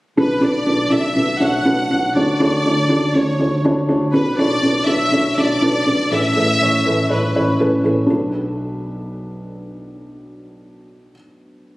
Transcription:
0.17 0.38 B1 medium
0.17 0.88 B2 soft
0.17 0.39 D4 medium
0.17 0.39 F#4 medium
0.17 0.39 A4 medium
0.17 0.39 B4 medium
0.17 0.42 B4 medium
0.41 0.62 B1 medium
0.41 0.63 D4 medium
0.41 0.63 F#4 medium
0.41 0.63 A4 medium
0.41 0.63 B4 medium
0.41 0.93 D5 medium
0.66 0.87 B1 medium
0.66 0.88 D4 medium
0.66 0.88 F#4 medium
0.66 0.88 A4 medium
0.66 0.89 B4 medium
0.90 1.12 B1 medium
0.90 1.12 D4 medium
0.90 1.13 F#4 medium
0.90 1.13 A4 medium
0.90 1.13 D5 medium
0.90 1.42 E5 medium
1.16 1.37 B1 medium
1.16 1.37 D4 medium
1.16 1.38 F#4 medium
1.16 1.37 A4 medium
1.16 1.38 B4 medium
1.40 1.61 B1 medium
1.40 1.62 D4 medium
1.40 1.62 F#4 medium
1.40 1.62 A4 medium
1.40 1.63 C#5 medium
1.40 2.16 F#5 medium
1.65 1.86 B1 medium
1.65 1.87 D4 medium
1.65 1.87 F#4 medium
1.65 1.87 A4 medium
1.65 1.87 B4 medium
1.91 2.15 B1 medium
1.91 2.12 D4 medium
1.91 2.12 F#4 soft
1.91 2.12 A4 medium
1.91 2.13 B4 medium
2.15 2.36 D2 medium
2.15 2.86 D3 medium
2.15 2.37 D4 medium
2.15 2.37 F#4 medium
2.15 2.37 A4 medium
2.15 2.37 C#5 medium
2.15 3.10 D5 medium
2.40 2.60 D2 medium
2.40 2.61 D4 medium
2.40 2.62 F#4 medium
2.40 2.62 A4 medium
2.40 2.62 C#5 medium
2.65 2.85 D2 medium
2.65 2.87 D4 medium
2.65 2.87 F#4 medium
2.65 2.87 A4 medium
2.65 2.87 C#5 medium
2.89 3.10 D2 medium
2.89 3.11 D4 medium
2.89 3.11 F#4 medium
2.89 3.11 A4 medium
2.89 3.12 D5 medium
3.14 3.34 D2 medium
3.14 3.36 D4 medium
3.14 3.36 F#4 medium
3.14 3.37 A4 medium
3.14 3.64 C#5 medium
3.14 3.37 C#5 medium
3.39 3.60 D2 medium
3.39 3.61 D4 medium
3.39 3.61 F#4 medium
3.39 3.61 A4 medium
3.39 3.61 C#5 medium
3.64 3.85 D2 medium
3.64 3.86 D4 medium
3.64 3.86 F#4 medium
3.64 3.86 A4 medium
3.64 3.86 C#5 medium
3.89 4.09 D2 medium
3.89 4.10 D4 medium
3.89 4.10 F#4 medium
3.89 4.11 A4 medium
3.89 4.11 C#5 medium
4.13 4.34 B1 loud
4.13 4.84 B2 medium
4.13 4.35 D4 medium
4.13 4.35 F#4 medium
4.13 4.35 A4 medium
4.13 4.37 B4 medium
4.13 4.36 B4 medium
4.38 4.59 B1 medium
4.38 4.60 D4 medium
4.38 4.60 F#4 medium
4.38 4.60 A4 medium
4.38 4.60 C#5 medium
4.38 4.84 D5 medium
4.63 4.83 B1 medium
4.63 4.84 D4 medium
4.63 4.84 F#4 medium
4.63 4.85 A4 medium
4.63 4.85 B4 medium
4.86 5.08 B1 medium
4.86 5.08 D4 medium
4.86 5.09 F#4 medium
4.86 5.09 A4 medium
4.86 5.09 B4 medium
4.86 5.37 E5 medium
5.12 5.33 B1 medium
5.12 5.34 D4 medium
5.12 5.34 F#4 medium
5.12 5.34 A4 medium
5.12 5.35 C#5 medium
5.37 5.58 B1 medium
5.37 5.59 D4 medium
5.37 5.59 F#4 medium
5.37 5.59 A4 medium
5.37 6.12 D5 medium
5.37 5.60 D5 medium
5.62 5.83 B1 medium
5.62 5.83 D4 medium
5.62 5.84 F#4 medium
5.62 5.84 A4 medium
5.62 5.84 B4 medium
5.86 6.08 B1 medium
5.86 6.08 D4 medium
5.86 6.08 F#4 medium
5.86 6.08 A4 medium
5.86 6.09 B4 medium
6.11 6.32 A1 medium
6.11 6.82 A2 medium
6.11 6.33 C#4 medium
6.11 6.33 E4 medium
6.11 6.33 A4 medium
6.11 6.33 B4 medium
6.11 7.11 E5 medium
6.35 6.57 A1 medium
6.35 6.57 C#4 medium
6.35 6.58 E4 medium
6.35 6.58 A4 medium
6.35 6.58 B4 medium
6.61 6.82 A1 medium
6.61 6.83 C#4 medium
6.61 6.83 E4 medium
6.61 6.83 A4 medium
6.61 6.83 C#5 medium
6.85 7.06 A1 medium
6.85 7.07 C#4 medium
6.85 7.07 E4 medium
6.85 7.08 A4 medium
6.85 7.08 B4 medium
7.09 7.31 A1 medium
7.09 7.31 C#4 medium
7.09 7.32 E4 medium
7.09 7.32 A4 medium
7.09 7.58 B4 medium
7.09 7.32 C#5 medium
7.35 7.56 A1 medium
7.35 7.57 C#4 medium
7.35 7.57 E4 medium
7.35 7.57 A4 medium
7.35 7.57 C#5 medium
7.59 7.81 A1 medium
7.59 7.81 C#4 medium
7.59 7.82 E4 medium
7.59 7.82 A4 medium
7.59 7.82 B4 medium
7.83 8.06 A1 medium
7.83 8.06 C#4 medium
7.83 8.06 E4 medium
7.83 8.06 A4 medium
7.83 8.07 B4 medium
8.06 11.11 B1 medium
8.06 11.13 B1 medium
8.06 11.09 D4 medium
8.06 11.10 F#4 medium
8.06 11.12 A4 medium
8.11 11.13 B4 medium

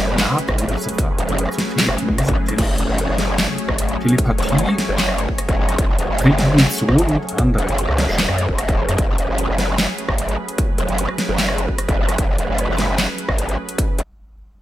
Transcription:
0.00 0.27 F#1 loud
0.00 14.04 F#3 medium
0.00 14.04 A3 medium
0.00 14.04 C#4 medium
0.00 14.04 G#4 medium
0.00 2.56 B4 medium
0.18 snare loud
0.18 clap medium
0.18 closed hi-hat medium
0.38 closed hi-hat medium
0.49 0.77 G#1 loud
0.49 kick medium
0.49 cross-stick medium
0.58 closed hi-hat medium
0.69 closed hi-hat soft
0.89 closed hi-hat medium
0.98 kick loud
0.98 closed hi-hat medium
1.18 1.27 E1 medium
1.18 closed hi-hat medium
1.29 1.47 F#1 loud
1.29 closed hi-hat soft
1.38 closed hi-hat medium
1.49 cross-stick medium
1.58 snare medium
1.58 closed hi-hat medium
1.78 snare loud
1.78 clap medium
1.78 closed hi-hat medium
1.89 1.97 F#1 loud
1.89 cross-stick medium
1.98 closed hi-hat medium
2.09 kick medium
2.18 2.37 G#1 medium
2.18 cross-stick medium
2.18 closed hi-hat medium
2.29 kick loud
2.29 closed hi-hat soft
2.49 cross-stick medium
2.49 closed hi-hat medium
2.58 2.77 F#1 loud
2.58 8.96 C#5 medium
2.58 kick loud
2.58 closed hi-hat medium
2.58 crash medium
2.78 2.87 E1 loud
2.78 closed hi-hat medium
2.88 3.07 F#1 medium
2.98 closed hi-hat medium
3.08 3.47 F#1 loud
3.18 snare medium
3.18 closed hi-hat medium
3.38 snare loud
3.38 clap loud
3.38 closed hi-hat medium
3.58 closed hi-hat medium
3.69 3.97 G#1 loud
3.69 kick medium
3.69 cross-stick medium
3.78 closed hi-hat medium
3.89 closed hi-hat soft
4.09 closed hi-hat medium
4.18 kick loud
4.18 closed hi-hat medium
4.38 4.47 E1 loud
4.38 closed hi-hat medium
4.49 4.67 F#1 medium
4.49 closed hi-hat soft
4.58 closed hi-hat medium
4.69 cross-stick medium
4.78 snare medium
4.78 closed hi-hat medium
4.89 5.27 F#1 loud
4.98 snare loud
4.98 clap medium
4.98 closed hi-hat medium
5.09 cross-stick medium
5.18 closed hi-hat medium
5.29 kick medium
5.38 cross-stick medium
5.38 closed hi-hat medium
5.49 5.77 F#1 loud
5.49 kick loud
5.49 closed hi-hat soft
5.69 cross-stick medium
5.69 closed hi-hat medium
5.78 5.97 F#1 loud
5.78 kick loud
5.78 closed hi-hat medium
5.98 6.07 E1 loud
5.98 closed hi-hat medium
6.09 6.27 F#1 medium
6.18 closed hi-hat medium
6.29 6.67 F#1 loud
6.38 snare medium
6.38 closed hi-hat medium
6.58 snare loud
6.58 clap medium
6.58 closed hi-hat medium
6.78 closed hi-hat medium
6.89 7.17 G#1 loud
6.89 kick medium
6.89 cross-stick medium
6.98 closed hi-hat medium
7.09 closed hi-hat soft
7.29 closed hi-hat medium
7.38 kick loud
7.38 closed hi-hat medium
7.58 7.67 E1 medium
7.58 closed hi-hat medium
7.69 7.87 F#1 loud
7.69 closed hi-hat soft
7.78 closed hi-hat medium
7.89 8.07 C#2 loud
7.89 cross-stick medium
7.98 snare medium
7.98 closed hi-hat medium
8.08 8.27 E1 loud
8.18 snare loud
8.18 clap medium
8.18 closed hi-hat medium
8.28 8.47 F#2 loud
8.28 cross-stick medium
8.38 closed hi-hat medium
8.49 8.87 E1 loud
8.49 kick medium
8.58 cross-stick medium
8.58 closed hi-hat medium
8.69 kick loud
8.69 closed hi-hat soft
8.88 8.97 F#2 medium
8.88 cross-stick medium
8.88 closed hi-hat medium
8.98 9.17 F#1 medium
8.98 14.04 B4 medium
8.98 kick loud
8.98 closed hi-hat medium
9.18 9.27 E1 loud
9.18 closed hi-hat medium
9.28 9.47 F#1 loud
9.38 closed hi-hat medium
9.48 9.87 F#1 loud
9.58 snare medium
9.58 closed hi-hat soft
9.78 snare loud
9.78 clap medium
9.78 closed hi-hat medium
9.98 closed hi-hat soft
10.09 10.37 G#1 medium
10.09 kick medium
10.09 cross-stick medium
10.18 closed hi-hat medium
10.29 closed hi-hat soft
10.48 closed hi-hat medium
10.58 kick loud
10.58 closed hi-hat medium
10.78 10.87 E1 loud
10.78 closed hi-hat medium
10.88 11.07 F#1 loud
10.88 closed hi-hat soft
10.98 closed hi-hat medium
11.09 cross-stick medium
11.18 snare medium
11.18 closed hi-hat medium
11.28 11.67 F#1 loud
11.38 snare loud
11.38 clap medium
11.38 closed hi-hat medium
11.49 cross-stick medium
11.58 closed hi-hat medium
11.69 kick medium
11.78 cross-stick medium
11.78 closed hi-hat medium
11.89 12.17 F#1 loud
11.89 kick loud
11.89 closed hi-hat soft
12.09 cross-stick medium
12.09 closed hi-hat medium
12.18 12.37 F#1 loud
12.18 kick loud
12.18 closed hi-hat medium
12.38 12.47 E1 loud
12.38 closed hi-hat medium
12.49 12.67 F#1 loud
12.58 closed hi-hat medium
12.69 13.07 F#1 loud
12.78 snare medium
12.78 closed hi-hat medium
12.98 snare loud
12.98 clap medium
12.98 closed hi-hat medium
13.18 closed hi-hat medium
13.29 13.57 G#1 loud
13.29 kick medium
13.29 cross-stick medium
13.38 closed hi-hat medium
13.49 closed hi-hat soft
13.69 closed hi-hat medium
13.78 kick loud
13.78 closed hi-hat medium
13.98 14.04 E1 loud
13.98 closed hi-hat medium

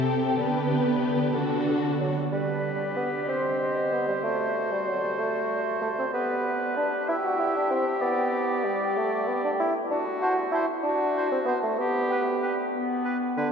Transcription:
0.00 0.34 C3 soft
0.00 0.36 C4 soft
0.00 0.37 G4 soft
0.00 0.37 A4 soft
0.05 0.37 G5 soft
0.37 1.34 D3 soft
0.37 1.36 B3 soft
0.37 1.34 G4 soft
0.37 1.36 B4 soft
0.37 1.33 D5 soft
1.35 2.11 D3 soft
1.35 2.12 D4 soft
1.35 2.13 F#4 soft
1.35 2.12 A4 soft
2.00 2.15 F#3 soft
2.32 2.95 G3 medium
2.32 4.20 G4 soft
2.32 3.30 B4 soft
2.32 3.25 D5 soft
2.96 3.11 B3 medium
3.28 3.93 C4 medium
3.28 6.13 C5 soft
3.28 4.23 D#5 soft
3.92 4.08 B3 medium
4.08 4.15 G3 soft
4.23 4.73 A3 medium
4.23 6.09 F#4 soft
4.23 7.04 D5 soft
4.71 4.88 G3 medium
4.87 5.03 F#3 soft
5.03 5.20 G3 medium
5.18 5.81 A3 medium
5.81 5.89 A3 medium
5.98 6.05 C4 medium
6.13 6.75 B3 medium
6.13 9.73 G4 medium
6.13 7.10 B4 soft
6.77 6.91 D4 medium
7.08 7.15 E4 medium
7.08 8.03 E5 soft
7.08 9.91 G5 medium
7.24 7.41 F#4 medium
7.39 7.55 E4 medium
7.56 7.70 D4 medium
7.70 7.85 C4 medium
8.01 8.66 B3 medium
8.01 9.91 D5 soft
8.64 8.98 G3 medium
8.97 9.29 A3 medium
9.27 9.43 B3 medium
9.44 9.51 D4 medium
9.60 9.74 E4 medium
9.90 10.05 D4 medium
9.90 10.69 F#4 medium
10.21 10.36 F#4 medium
10.21 10.33 C5 soft
10.21 10.28 A5 soft
10.52 10.66 E4 medium
10.52 10.65 C5 soft
10.52 10.59 A5 soft
10.83 11.30 D4 medium
10.83 11.64 F#4 medium
11.16 11.28 C5 soft
11.16 11.22 A5 soft
11.32 11.39 C4 medium
11.45 11.53 B3 medium
11.45 11.59 C5 soft
11.45 11.52 A5 soft
11.63 11.80 A3 medium
11.78 12.73 B3 medium
11.78 12.58 G4 medium
12.09 12.23 B4 soft
12.09 12.15 G5 soft
12.42 12.54 B4 soft
12.42 12.48 G5 soft
12.73 13.51 B3 medium
13.05 13.17 B4 soft
13.05 13.11 G5 soft
13.37 13.51 D3 medium
13.37 13.49 B4 soft
13.37 13.43 G5 soft

